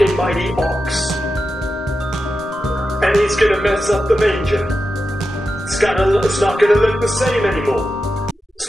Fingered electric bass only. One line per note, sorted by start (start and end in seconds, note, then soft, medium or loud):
0.00 0.29 G1 medium
0.33 0.57 A#1 medium
0.58 1.83 C2 medium
1.87 2.35 C2 medium
2.64 3.88 C2 medium
3.92 4.40 C2 medium
4.44 4.68 F1 medium
4.70 5.94 G1 medium
5.98 6.46 G1 medium
6.75 7.99 G1 medium
8.03 8.31 G1 medium